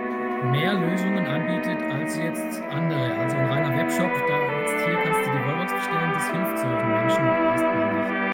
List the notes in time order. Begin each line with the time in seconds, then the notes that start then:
Already playing: D#2 A3 B3 F#4
0.83 C4 D#4
1.32 B3
1.77 F#3
2.66 E2 G3 E4
3.16 A3
3.60 B3
4.04 G3 B4
4.49 F#2 A3 D4 A4
4.95 G3 C4
5.40 G2 B3 G4
6.29 G3 A3 E4
6.75 G3 A3
7.22 B3
8.12 G2 G4